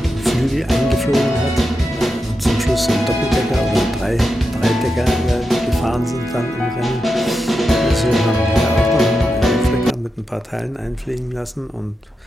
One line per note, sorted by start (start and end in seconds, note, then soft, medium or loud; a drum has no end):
0.00 4.16 E3 medium
0.00 0.45 G#3 medium
0.00 0.68 G#3 medium
0.00 2.42 C#4 medium
0.00 0.45 E4 medium
0.00 0.68 E4 medium
0.00 0.45 B4 loud
0.00 closed hi-hat medium
0.04 0.14 E1 medium
0.04 kick medium
0.04 tambourine soft
0.15 0.24 G#1 medium
0.15 snare soft
0.25 0.44 E1 medium
0.25 snare loud
0.25 closed hi-hat loud
0.25 tambourine medium
0.48 0.67 G#1 medium
0.48 closed hi-hat medium
0.48 tambourine medium
0.69 0.88 A1 loud
0.69 0.99 C#3 medium
0.69 2.20 E3 medium
0.69 2.43 A3 medium
0.69 0.99 A3 medium
0.69 4.16 B3 medium
0.69 1.00 B3 medium
0.69 1.00 C#4 medium
0.69 2.20 C#4 medium
0.69 2.20 A4 medium
0.69 1.00 C#5 loud
0.69 0.93 E5 loud
0.69 kick loud
0.69 snare loud
0.69 closed hi-hat loud
0.69 tambourine medium
0.91 1.10 B1 loud
0.91 1.15 C#5 medium
0.91 kick medium
0.91 closed hi-hat medium
0.91 tambourine medium
1.01 1.10 E4 medium
1.01 1.11 E5 medium
1.12 1.32 A2 loud
1.12 1.75 F#4 loud
1.12 1.37 E5 loud
1.12 1.75 F#5 loud
1.12 snare loud
1.12 closed hi-hat medium
1.12 tambourine medium
1.35 1.54 E2 medium
1.35 1.55 C#3 soft
1.35 1.55 A3 soft
1.35 1.56 B3 medium
1.35 1.56 C#5 medium
1.35 closed hi-hat medium
1.35 tambourine soft
1.47 closed hi-hat medium
1.57 1.76 E2 loud
1.57 kick medium
1.57 snare medium
1.57 closed hi-hat medium
1.57 tambourine medium
1.79 2.07 C#2 medium
1.79 2.20 E4 medium
1.79 2.21 E5 medium
1.79 kick medium
1.79 closed hi-hat medium
1.79 tambourine soft
1.91 snare soft
2.01 snare loud
2.01 closed hi-hat loud
2.01 tambourine medium
2.23 2.32 A1 medium
2.23 closed hi-hat medium
2.23 tambourine medium
2.34 2.43 G1 medium
2.44 2.63 G#1 loud
2.44 3.53 E3 soft
2.44 3.95 G#3 medium
2.44 3.54 G#3 soft
2.44 4.18 G#3 medium
2.44 3.54 B3 medium
2.44 3.94 E4 medium
2.44 2.76 E4 loud
2.44 4.18 E4 medium
2.44 3.94 B4 medium
2.44 2.76 E5 loud
2.44 kick loud
2.44 snare loud
2.44 closed hi-hat loud
2.44 tambourine medium
2.67 2.85 G#1 loud
2.67 3.29 E5 medium
2.67 kick medium
2.67 closed hi-hat medium
2.67 tambourine medium
2.79 2.87 F#4 medium
2.79 2.87 F#5 medium
2.88 3.07 G#2 loud
2.88 3.50 G#4 loud
2.88 3.50 G#5 loud
2.88 snare loud
2.88 closed hi-hat medium
2.88 tambourine medium
2.98 closed hi-hat medium
3.10 3.37 B1 medium
3.10 closed hi-hat medium
3.10 tambourine medium
3.21 closed hi-hat medium
3.31 3.47 F#5 medium
3.31 kick medium
3.31 snare loud
3.31 closed hi-hat medium
3.31 tambourine medium
3.49 3.54 F#5 medium
3.53 3.63 G#1 medium
3.53 3.74 E3 soft
3.53 3.74 G#3 soft
3.53 3.75 B3 soft
3.53 3.95 G#4 medium
3.53 3.75 E5 medium
3.53 3.95 G#5 loud
3.53 kick medium
3.53 closed hi-hat medium
3.53 tambourine soft
3.64 3.74 B1 loud
3.64 snare soft
3.75 3.94 G#1 medium
3.75 4.17 G#5 medium
3.75 snare loud
3.75 closed hi-hat loud
3.75 tambourine loud
3.96 4.16 G#1 medium
3.96 closed hi-hat medium
3.96 tambourine medium
4.19 4.38 A1 loud
4.19 5.68 C#3 medium
4.19 7.65 E3 medium
4.19 5.48 A3 medium
4.19 5.71 A3 medium
4.19 5.68 A3 medium
4.19 7.65 B3 medium
4.19 5.69 B3 medium
4.19 5.71 C#4 medium
4.19 5.48 E4 medium
4.19 5.47 C#5 medium
4.19 kick loud
4.19 snare loud
4.19 closed hi-hat medium
4.19 tambourine medium
4.41 4.60 B1 medium
4.41 kick medium
4.41 closed hi-hat medium
4.41 tambourine medium
4.63 4.81 A2 loud
4.63 5.04 A5 loud
4.63 snare loud
4.63 closed hi-hat medium
4.63 tambourine medium
4.74 closed hi-hat soft
4.85 5.04 E2 medium
4.85 closed hi-hat medium
4.85 tambourine medium
4.96 closed hi-hat medium
5.06 5.25 E2 medium
5.06 5.53 F#5 loud
5.06 kick medium
5.06 snare loud
5.06 closed hi-hat loud
5.06 tambourine loud
5.28 5.56 B1 medium
5.28 kick medium
5.28 closed hi-hat medium
5.28 tambourine medium
5.40 snare soft
5.50 5.72 E5 medium
5.50 snare loud
5.50 closed hi-hat loud
5.50 tambourine loud
5.72 5.82 E1 loud
5.72 7.43 E3 medium
5.72 7.44 E3 medium
5.72 7.67 G#3 medium
5.72 7.43 G#3 medium
5.72 7.44 B3 medium
5.72 7.43 B3 medium
5.72 7.67 E4 medium
5.72 7.44 G#4 medium
5.72 5.79 G#5 medium
5.72 kick loud
5.72 closed hi-hat medium
5.72 tambourine medium
5.83 5.92 D#1 loud
6.60 6.82 F#5 loud
6.81 7.02 G#5 loud
6.81 snare medium
7.03 7.18 E5 loud
7.03 snare medium
7.15 7.25 C#5 medium
7.15 snare medium
7.26 7.66 B4 medium
7.26 snare medium
7.48 snare medium
7.58 snare medium
7.68 7.87 A1 loud
7.68 8.30 A2 medium
7.68 9.41 E3 medium
7.68 9.41 A3 medium
7.68 9.41 C#4 medium
7.68 9.41 E4 medium
7.68 9.39 E4 loud
7.68 7.86 E4 loud
7.68 7.86 A4 medium
7.68 9.39 C#5 loud
7.68 7.87 C#5 loud
7.68 9.39 G#5 loud
7.68 kick loud
7.68 snare loud
7.68 crash loud
7.68 tambourine loud
7.89 8.09 C#2 medium
7.89 8.07 E4 medium
7.89 8.07 A4 medium
7.89 8.08 B4 loud
7.89 kick loud
7.89 ride medium
7.89 tambourine medium
8.11 8.30 A2 loud
8.11 8.29 E4 medium
8.11 8.29 A4 medium
8.11 8.30 B4 loud
8.11 snare loud
8.11 ride medium
8.11 tambourine medium
8.23 ride soft
8.32 8.52 E2 loud
8.32 8.50 E4 medium
8.32 8.51 A4 medium
8.32 8.51 C#5 loud
8.32 ride medium
8.32 tambourine medium
8.45 ride soft
8.54 8.72 E4 loud
8.54 8.73 A4 medium
8.54 8.73 C#5 loud
8.54 kick medium
8.54 snare loud
8.54 ride medium
8.54 tambourine medium
8.76 9.05 C#2 medium
8.76 8.94 E4 loud
8.76 8.94 A4 loud
8.76 8.95 C#5 loud
8.76 kick medium
8.76 ride medium
8.76 tambourine medium
8.89 snare soft
8.97 9.15 E4 loud
8.97 9.16 A4 loud
8.97 9.16 C#5 loud
8.97 snare loud
8.97 ride loud
8.97 tambourine loud
9.19 9.30 A1 medium
9.19 9.37 E4 medium
9.19 9.38 A4 medium
9.19 9.38 C#5 loud
9.19 kick medium
9.19 ride soft
9.19 tambourine medium
9.32 9.41 A#1 medium
9.42 9.61 B1 loud
9.42 9.90 B2 medium
9.42 9.90 F#3 medium
9.42 9.90 B3 medium
9.42 9.90 D4 loud
9.42 9.90 D4 medium
9.42 9.59 F#4 loud
9.42 9.90 F#4 medium
9.42 9.90 B4 loud
9.42 9.60 B4 loud
9.42 9.60 D5 loud
9.42 9.90 F#5 loud
9.42 kick loud
9.42 snare loud
9.42 ride medium
9.42 tambourine medium
9.62 9.83 B1 medium
9.62 9.80 F#4 medium
9.62 9.81 B4 medium
9.62 9.82 D5 medium
9.62 kick loud
9.62 ride medium
9.62 tambourine medium
9.85 9.90 B2 loud
9.85 9.90 F#4 loud
9.85 9.90 B4 medium
9.85 9.90 D5 medium
9.85 snare loud
9.85 ride medium
9.85 tambourine medium